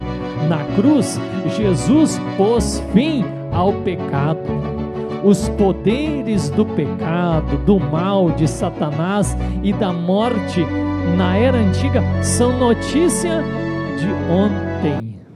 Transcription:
Already playing: B2 F#3 D4
0.04 B2 B3 F#4 D5
0.20 B2 B3 F#4 B4 D5
0.36 B2 B3 F#4 D5
0.52 B2 B3 F#4 D5
0.68 A#1 A#2 C#4 E4 F#4 E5
0.84 A#2 A#3 C#4 F#4 E5
0.99 A#2 C#4 F#4 E5
1.15 A#2 C#4 F#4 C#5 E5
1.30 A#2 C#4 F#4 E5
1.47 A#2 C#4 F#4 E5
1.62 B1 B2 B3 D4 F#4 D5
1.78 B2 F#3 B3 F#4 D5
1.94 B2 B3 F#4 D5
2.10 B2 B3 F#4 B4 D5
2.25 B2 B3 F#4 D5
2.42 B2 B3 F#4 D5
2.57 C#2 C#3 G#3 E4
2.73 C#3 G#3 C#4 E4 C#5
2.89 C#3 G#3 C#4 E4 G#4
3.05 C#3 G#3 E4 G#4
3.21 C#3 G#3 E4 C#5
3.37 E4
3.52 F#1 F#2 A3 F#4
3.67 F#2 C#3 A3 F#4 C#5
3.84 F#4
3.98 F#2 A3 F#4 A4
4.15 F#2 A3 F#4 C#5
4.32 F#4
4.46 D2 D3 A3 F#4
4.62 D2 A3 D4 F#4 D5
4.78 D2 A3 D4 F#4 A4
4.94 D2 A3 F#4 A4
5.10 D2 A3 F#4 D5
5.27 F#4
5.42 C#2 C#3 A3 E4 A4
5.57 C#2 A3 C#4 E4 E5
5.74 E4
5.88 C#2 A3 A4
6.05 C#2 A3 E4 E5
6.21 E4
6.37 F#1 F#2 A3 C#4 F#4
6.52 F#2 C#3 A3 F#4 C#5
6.68 F#2 A3 C#4 F#4 A4
6.84 F#2 A3 F#4 A4
7.00 F#2 A3 F#4 C#5
7.16 F#4
7.31 B1 B2 F#3 B3 D4 F#4
7.48 B2 B3 F#4 D5
7.64 F#4
7.79 B2 B3 F#4 D5
7.95 B2 B3 F#4 D5
8.12 F#3
8.27 A#1 A#2 C#4 E4 A#4
8.43 A#2 E3 C#4 F#4 E5
8.59 A#2 C#4 E4 F#4 C#5
8.74 A#2 C#4 A#4 E5
8.91 A#2 C#4 F#4 E5
9.08 F#3
9.23 B1 B2 B3 D4 F#4
9.39 B2 B3 F#4 D5
9.57 F#4
9.72 B2 B3 D4 F#4 D5
9.88 B2 B3 F#4 D5
10.05 F#3 B3
10.20 F#1 F#2 F#3 B3 C#4 B4 D5 B5
10.36 D3 B4 D5 F#5 B5
10.51 B3 F#4 B4 D5 B5
10.67 D4 B4 D5 F#5 B5
10.83 F#3 B4 D5 B5
10.99 D3 C#4 B4 D5 F#5 B5
11.15 F#2 D4 B4 D5 B5
11.32 F#3 B4 D5 F#5 B5
11.47 D4 F#4 B4 D5 B5
11.63 F#4 B4 D5 F#5 B5
11.79 F#3 B4 D5 B5
11.95 D3 D4 B4 D5 F#5 B5
12.11 F#2 C#3 A3 E4 C#5 A5 C#6
12.27 C#3 A4 C#5 E5 A5
12.43 B3 E4 C#5 A5 C#6
12.59 C#4 A4 C#5 E5 A5
12.75 A3 E4 C#5 A5 C#6
12.91 C#3 C#4 A4 C#5 E5 A5
13.07 F#2 A3 E4 C#5 A5 C#6
13.22 A3 A4 C#5 E5 A5
13.38 E4 C#5 A5 C#6
13.53 E4 A4 C#5 E5 A5
13.70 A3 E4 C#5 A5 C#6
13.86 C#3 C#4 A4 C#5 E5 A5
14.01 F#1 F#2 F#3 G#3 D4 F#4 B4 E5 G#5
14.18 F#3 F#4 G#4 B4 F#5 G#5
14.33 C#4 F#4 B4 E5 G#5
14.48 E4 F#4 G#4 B4 F#5 G#5
14.65 G#3 F#4 B4 E5 G#5
14.80 F#3 D4 F#4 G#4 B4 F#5 G#5
14.96 B4 E5

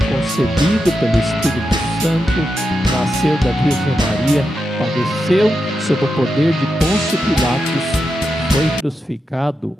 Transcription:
0.01 A1 A2 E3 A3 C#5, kick
0.29 A2 E3 E4, closed hi-hat
0.44 E2
0.57 A2 E3 G#3, kick, snare
0.85 A1 A2 E3 C#4 E5, closed hi-hat
1.14 A1 A2 E3 G#3 A3, kick
1.42 E2 A2 E3 G#5, closed hi-hat
1.71 A2 E3 C#4, kick, snare
1.85 A1
2.00 A2 E3, closed hi-hat
2.27 B1 B2 F#3 B3 D#4 F#4 C#5 F#5, kick
2.56 B2 F#3 D#4 G#5, closed hi-hat
2.71 F#2
2.85 B2 F#3, kick, snare
3.13 B1 B2 F#3 C#4, closed hi-hat
3.41 B1 B2 F#3 B3 F#5, kick
3.70 F#2 B2 D#3 F#3, closed hi-hat
3.98 B2 F#3 C#4 D#5, kick, snare
4.12 D#2
4.26 B2 D#3 F#3, closed hi-hat
4.54 G#2 D#3 G#3 F#4 C5
4.83 G#2 D#3 D#4
5.11 G#2 D#3 F#3
5.39 G#2 D#3 C4 D#5
5.66 G#2 D#3 F#3 G#3 C5
5.96 G#2 D#3
6.24 G#2 D#3 C4 D#5
6.52 G#2 D#3
6.80 E2 B2 E3 G#3 B3 E4 G#4 B4 D#5 B5, kick, crash, shaker
7.08 E2 B2 E3 G#3 B3 E4 E5, ride, shaker
7.23 D#2
7.36 E2 B2 E3 G#3 B3 E4 G#5, kick, snare, ride, shaker
7.51 E3
7.64 E2 B2 E3 G#3 B3 E4 E5, ride, shaker
7.93 E2 B2 E3 G#3 B3 E4 E5, kick, ride, shaker
8.22 D#2 E2 B2 E3 G#3 B3 E4, ride, shaker
8.50 E2 B2 E3 G#3 B3 E4, kick, snare, ride, shaker
8.65 B1

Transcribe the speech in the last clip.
concebido pelo Espírito Santo, nasceu da Virgem Maria, padeceu sob o poder de Pôncio Pilatos, foi crucificado,